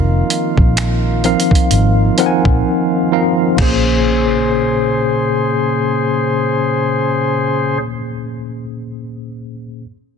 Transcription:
0.00 0.21 F1 loud
0.00 3.54 D#3 medium
0.00 3.55 A#3 medium
0.00 3.55 F4 medium
0.30 closed hi-hat medium
0.57 1.33 A#1 medium
0.57 kick medium
0.77 finger snap loud
0.77 closed hi-hat medium
1.24 2.07 F3 medium
1.24 2.07 C4 medium
1.24 2.07 D#4 medium
1.24 2.07 A#4 medium
1.24 2.07 F5 medium
1.24 closed hi-hat soft
1.40 closed hi-hat medium
1.51 kick loud
1.55 closed hi-hat medium
1.71 2.09 G#1 medium
1.71 closed hi-hat medium
2.18 3.00 F3 medium
2.18 3.01 C4 medium
2.18 3.01 D#4 medium
2.18 3.01 A#4 medium
2.18 2.26 F#5 medium
2.18 closed hi-hat medium
2.26 3.04 G#5 medium
2.45 2.61 A#1 medium
2.45 kick medium
3.12 3.53 F3 medium
3.12 3.53 C4 medium
3.12 3.53 D#4 medium
3.12 3.53 A#4 medium
3.12 3.54 F5 medium
3.56 7.77 A#1 loud
3.56 7.75 A#2 medium
3.56 7.77 C#3 medium
3.56 7.76 A#3 medium
3.56 7.78 C#4 medium
3.56 7.77 G#4 medium
3.56 7.77 C5 medium
3.56 kick loud
3.56 crash medium
3.61 7.80 G#4 medium
3.61 7.81 C5 medium

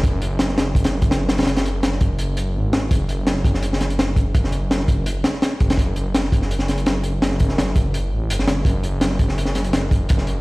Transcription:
0.03 1.46 F#1 loud
0.03 kick loud
0.03 closed hi-hat medium
0.22 closed hi-hat medium
0.39 snare loud
0.39 closed hi-hat medium
0.48 snare soft
0.58 snare loud
0.58 closed hi-hat medium
0.75 kick medium
0.75 closed hi-hat medium
0.84 snare loud
0.84 closed hi-hat medium
1.02 kick medium
1.02 closed hi-hat medium
1.11 snare loud
1.11 closed hi-hat medium
1.29 snare loud
1.29 closed hi-hat medium
1.38 snare loud
1.38 closed hi-hat medium
1.43 snare medium
1.43 closed hi-hat medium
1.47 2.56 F#1 loud
1.47 snare loud
1.47 closed hi-hat medium
1.57 snare loud
1.57 closed hi-hat medium
1.66 closed hi-hat medium
1.83 snare loud
1.83 closed hi-hat loud
1.92 snare soft
2.01 kick loud
2.01 closed hi-hat medium
2.19 closed hi-hat medium
2.37 closed hi-hat medium
2.55 2.89 G#1 medium
2.73 snare loud
2.73 closed hi-hat medium
2.91 4.33 F#1 loud
2.91 kick loud
2.91 closed hi-hat medium
3.09 closed hi-hat medium
3.27 snare loud
3.27 closed hi-hat medium
3.36 snare soft
3.45 kick medium
3.45 closed hi-hat medium
3.54 snare medium
3.63 closed hi-hat medium
3.73 snare medium
3.81 snare medium
3.81 closed hi-hat medium
3.90 closed hi-hat soft
3.99 snare loud
3.99 closed hi-hat medium
4.16 kick medium
4.16 closed hi-hat medium
4.35 5.23 F#1 loud
4.35 kick loud
4.35 closed hi-hat medium
4.44 snare medium
4.52 closed hi-hat medium
4.71 snare loud
4.71 closed hi-hat medium
4.79 snare soft
4.88 kick medium
4.88 closed hi-hat medium
5.06 closed hi-hat medium
5.24 snare loud
5.24 closed hi-hat medium
5.34 snare soft
5.42 snare loud
5.42 closed hi-hat medium
5.60 5.77 F#1 medium
5.60 kick medium
5.60 closed hi-hat medium
5.70 snare loud
5.70 closed hi-hat medium
5.77 7.20 F#1 loud
5.77 kick loud
5.77 closed hi-hat medium
5.96 closed hi-hat medium
6.15 snare loud
6.15 closed hi-hat medium
6.24 snare soft
6.32 kick medium
6.32 closed hi-hat medium
6.42 snare soft
6.51 closed hi-hat medium
6.59 snare medium
6.68 snare soft
6.68 closed hi-hat medium
6.78 closed hi-hat soft
6.86 snare loud
6.86 closed hi-hat medium
7.04 closed hi-hat medium
7.22 8.13 F#1 loud
7.22 snare loud
7.22 closed hi-hat medium
7.32 snare soft
7.40 kick medium
7.40 closed hi-hat medium
7.49 snare medium
7.58 snare loud
7.58 closed hi-hat medium
7.67 snare soft
7.76 kick loud
7.76 closed hi-hat medium
7.94 closed hi-hat medium
8.12 8.31 A1 loud
8.30 8.64 F#1 medium
8.30 closed hi-hat medium
8.39 snare soft
8.48 snare loud
8.48 closed hi-hat medium
8.65 10.08 F#1 loud
8.65 kick loud
8.65 closed hi-hat medium
8.84 closed hi-hat medium
9.01 snare loud
9.01 closed hi-hat loud
9.11 snare soft
9.19 kick loud
9.19 closed hi-hat medium
9.29 snare medium
9.38 closed hi-hat medium
9.45 snare medium
9.55 snare soft
9.55 closed hi-hat medium
9.64 closed hi-hat soft
9.73 snare loud
9.73 closed hi-hat medium
9.91 kick loud
9.91 closed hi-hat medium
10.09 10.41 F#1 loud
10.09 kick loud
10.09 closed hi-hat medium
10.18 snare medium
10.27 closed hi-hat medium

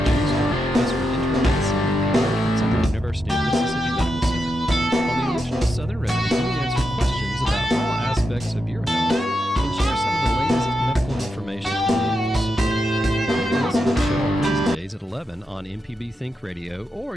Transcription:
0.05 0.49 G1 medium
0.05 0.50 G2 medium
0.05 0.50 D3 loud
0.05 0.51 G3 medium
0.05 kick loud
0.05 open hi-hat medium
0.30 snare soft
0.51 1.40 F1 medium
0.51 1.44 F2 medium
0.51 1.44 C3 loud
0.51 1.44 F3 loud
0.75 snare loud
0.75 open hi-hat medium
1.33 snare soft
1.44 2.10 G1 medium
1.44 2.13 G2 loud
1.44 2.14 D3 loud
1.44 2.14 G3 loud
1.44 kick loud
1.44 open hi-hat medium
2.14 2.80 A1 loud
2.14 2.83 A2 loud
2.14 2.83 E3 medium
2.14 2.83 A3 loud
2.14 snare loud
2.14 open hi-hat medium
2.60 high tom medium
2.71 floor tom medium
2.84 3.27 G1 medium
2.84 kick loud
2.84 closed hi-hat medium
3.29 3.52 D2 medium
3.29 4.01 G4 medium
3.29 closed hi-hat soft
3.53 3.97 E2 medium
3.53 snare medium
3.53 closed hi-hat medium
3.99 4.21 E2 medium
3.99 4.23 B4 loud
3.99 kick medium
3.99 closed hi-hat soft
4.22 4.66 E2 medium
4.22 4.71 B4 medium
4.22 kick medium
4.22 closed hi-hat medium
4.68 4.91 E2 medium
4.68 5.36 A4 medium
4.68 kick medium
4.68 closed hi-hat soft
4.92 5.36 E2 medium
4.92 snare loud
4.92 closed hi-hat medium
5.38 5.60 E1 medium
5.38 closed hi-hat medium
5.50 snare soft
5.61 6.06 D1 medium
5.61 kick loud
5.61 closed hi-hat medium
6.07 6.30 A1 medium
6.07 6.81 F#4 medium
6.07 closed hi-hat soft
6.31 snare medium
6.31 closed hi-hat medium
6.76 6.98 B4 loud
6.76 kick medium
6.76 closed hi-hat medium
7.00 7.67 C2 medium
7.00 7.46 B4 medium
7.00 kick loud
7.00 closed hi-hat medium
7.46 8.13 A4 medium
7.46 kick medium
7.46 closed hi-hat medium
7.70 8.14 A1 medium
7.70 snare medium
7.70 closed hi-hat medium
8.16 8.39 A1 medium
8.16 kick medium
8.16 closed hi-hat medium
8.40 8.84 A1 medium
8.40 closed hi-hat medium
8.87 9.09 E2 medium
8.87 9.11 A4 medium
8.87 closed hi-hat soft
9.10 9.54 G2 medium
9.10 9.58 C#5 loud
9.10 snare medium
9.10 closed hi-hat medium
9.56 9.79 F#2 medium
9.56 9.78 B4 medium
9.56 kick medium
9.56 closed hi-hat soft
9.79 10.23 G2 medium
9.79 10.91 A4 medium
9.79 kick loud
9.79 closed hi-hat medium
10.26 10.48 F#2 medium
10.26 kick medium
10.26 closed hi-hat medium
10.49 10.93 B1 medium
10.49 snare medium
10.49 closed hi-hat medium
10.95 11.18 C2 medium
10.95 kick medium
10.95 closed hi-hat medium
11.08 snare soft
11.19 11.63 G2 medium
11.19 closed hi-hat medium
11.65 11.88 G2 medium
11.65 12.15 G4 medium
11.65 closed hi-hat soft
11.89 12.54 A2 medium
11.89 snare medium
11.89 closed hi-hat medium
12.15 12.37 F#4 medium
12.34 12.58 B4 medium
12.34 kick medium
12.34 closed hi-hat medium
12.58 13.24 A2 medium
12.58 13.70 G4 medium
12.58 13.70 C5 medium
12.58 kick loud
12.58 closed hi-hat medium
13.04 kick medium
13.04 closed hi-hat medium
13.28 13.71 G2 medium
13.28 snare soft
13.51 snare soft
13.73 13.96 G2 medium
13.73 snare medium
13.85 snare medium
13.96 14.40 G1 medium
13.96 14.75 G2 medium
13.96 14.75 D3 medium
13.96 14.75 G3 medium
13.96 kick loud
13.96 closed hi-hat medium
13.96 splash medium
14.43 14.65 D2 medium
14.43 14.75 G4 medium
14.43 14.75 B4 medium
14.43 closed hi-hat soft
14.66 14.75 E2 medium
14.66 snare medium
14.66 closed hi-hat medium

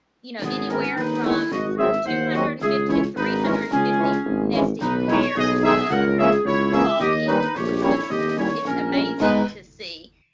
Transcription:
0.42 0.87 G#1 medium
0.42 0.68 B3 medium
0.42 0.68 G#4 medium
0.42 concert bass drum medium
0.42 snare medium
0.42 crash soft
0.69 0.79 D#3 medium
0.69 0.80 D#3 soft
0.69 0.79 G#3 soft
0.69 0.80 B3 soft
0.69 0.80 B3 medium
0.69 0.97 C#4 medium
0.69 0.95 A#4 medium
0.69 snare soft
0.83 snare soft
0.97 1.42 D#2 medium
0.97 1.24 D#4 medium
0.97 1.24 B4 medium
0.97 concert bass drum medium
0.97 snare medium
1.24 1.34 D#3 medium
1.24 1.34 G#3 medium
1.24 1.34 B3 medium
1.24 1.50 E4 medium
1.24 1.37 C#5 medium
1.51 1.97 G#1 medium
1.51 1.79 F#4 medium
1.51 1.64 D#5 medium
1.51 concert bass drum medium
1.51 snare medium
1.78 1.89 F#3 soft
1.78 1.89 F#3 medium
1.78 1.89 G#3 soft
1.78 1.89 C4 medium
1.78 1.91 G#4 medium
1.78 2.04 E5 medium
1.93 snare soft
2.05 2.52 D#2 medium
2.05 2.31 C5 medium
2.05 2.32 F#5 medium
2.05 concert bass drum medium
2.33 2.44 F#3 medium
2.33 2.45 F#3 medium
2.33 2.45 G#3 medium
2.33 2.44 C4 medium
2.33 2.45 C4 medium
2.33 2.47 F#4 medium
2.33 2.46 D#5 medium
2.33 snare soft
2.61 3.07 C#2 medium
2.61 2.87 G#4 medium
2.61 2.74 E5 medium
2.61 concert bass drum medium
2.61 snare medium
2.88 2.99 E3 medium
2.88 3.00 E3 medium
2.88 2.99 G#3 medium
2.88 2.99 C#4 medium
2.88 3.00 C#4 medium
2.88 3.02 E4 medium
2.88 3.00 C#5 medium
2.88 snare soft
3.03 snare soft
3.15 3.62 G#1 medium
3.15 3.42 D#4 medium
3.15 3.41 B4 medium
3.15 concert bass drum medium
3.15 snare medium
3.43 3.54 E3 medium
3.43 3.55 G#3 medium
3.43 3.54 C#4 medium
3.43 3.55 C#4 medium
3.43 3.58 C#4 medium
3.43 3.71 A#4 medium
3.71 4.17 C#2 medium
3.71 4.50 C#4 medium
3.71 4.49 G#4 medium
3.71 concert bass drum medium
3.71 snare medium
3.99 4.08 E3 medium
3.99 4.09 E3 medium
3.99 4.09 G#3 medium
3.99 4.09 C#4 medium
4.12 snare soft
4.26 4.71 G#1 medium
4.26 concert bass drum medium
4.53 4.63 E3 medium
4.53 4.64 E3 medium
4.53 4.63 G#3 medium
4.53 4.63 C#4 medium
4.53 snare soft
4.81 5.26 B1 medium
4.81 4.94 D#4 medium
4.81 5.06 B4 loud
4.81 concert bass drum medium
4.81 snare medium
4.81 crash soft
5.07 5.17 D#3 medium
5.07 5.17 G#3 medium
5.07 5.19 G#3 medium
5.07 5.18 D#4 medium
5.07 5.19 D#4 medium
5.07 5.21 E4 medium
5.07 5.36 C#5 loud
5.07 snare soft
5.22 snare soft
5.35 5.82 B1 medium
5.35 5.61 G#4 medium
5.35 5.48 D#5 loud
5.35 concert bass drum medium
5.35 snare medium
5.62 5.73 D#3 medium
5.62 5.72 G#3 medium
5.62 5.74 G#3 medium
5.62 5.73 D#4 medium
5.62 5.89 G#4 medium
5.62 5.89 E5 loud
5.89 6.36 C#2 medium
5.89 6.19 A#4 loud
5.89 6.02 F#5 loud
5.89 concert bass drum medium
5.89 snare medium
6.18 6.28 E3 medium
6.18 6.29 A#3 medium
6.18 6.28 A#3 medium
6.18 6.28 C#4 medium
6.18 6.29 C#4 medium
6.18 6.46 G#4 medium
6.18 6.30 E5 loud
6.31 snare medium
6.45 6.91 C#2 medium
6.45 6.74 E4 medium
6.45 6.71 C#5 loud
6.45 concert bass drum medium
6.72 6.83 E3 medium
6.72 6.83 A#3 medium
6.72 6.83 C#4 medium
6.72 6.85 G#4 medium
6.72 6.99 E5 loud
6.72 snare soft
7.00 7.46 D#2 medium
7.00 7.13 G4 medium
7.00 7.26 D#5 medium
7.00 concert bass drum medium
7.00 snare medium
7.27 7.37 G3 medium
7.27 7.38 G3 medium
7.27 7.37 A#3 medium
7.27 7.37 C#4 medium
7.27 7.53 D#4 medium
7.27 7.53 B4 loud
7.27 snare soft
7.42 snare medium
7.55 7.97 A#1 medium
7.55 7.83 G4 medium
7.55 7.80 C#5 medium
7.55 concert bass drum medium
7.55 snare medium
7.81 7.92 G3 medium
7.81 7.93 G3 medium
7.81 7.92 A#3 medium
7.81 7.92 C#4 medium
7.81 8.10 E4 medium
7.81 8.08 C#5 medium
8.09 8.56 D#2 medium
8.09 8.38 G4 medium
8.09 8.35 D#5 medium
8.09 concert bass drum medium
8.09 snare medium
8.37 8.47 G3 medium
8.37 8.47 G3 soft
8.37 8.48 A#3 soft
8.37 8.47 C#4 soft
8.37 8.47 C#4 medium
8.37 8.50 E4 medium
8.37 8.63 C#5 medium
8.65 9.11 A#1 medium
8.65 9.17 C#4 medium
8.65 9.17 A#4 medium
8.65 concert bass drum medium
8.65 snare medium
8.91 9.02 G3 medium
8.91 9.03 G3 soft
8.91 9.02 A#3 medium
8.91 9.02 C#4 soft
8.91 9.03 C#4 medium
9.20 9.44 G#2 medium
9.20 9.43 G#3 medium
9.20 9.44 G#3 medium
9.20 9.44 B3 medium
9.20 9.43 D#4 medium
9.20 9.44 D#4 medium
9.20 9.44 B4 medium
9.20 concert bass drum medium
9.20 snare medium
9.20 crash medium

